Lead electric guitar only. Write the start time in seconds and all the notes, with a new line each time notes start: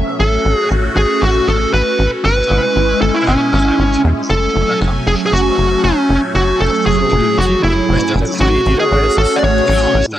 0.20 A4
0.55 G#4
0.97 G#4
1.22 F#4
1.48 A4
1.74 B4
2.25 B4
3.01 A4
3.14 E4
3.27 C#4
4.30 A4
5.07 G#4
5.26 G#4
5.33 F#4
5.84 C#4
6.35 F#4
6.60 A4
6.86 G#4
7.37 F#4
7.63 E4
8.41 F#4
8.80 G#4
9.18 A4
9.36 D5
9.44 C#5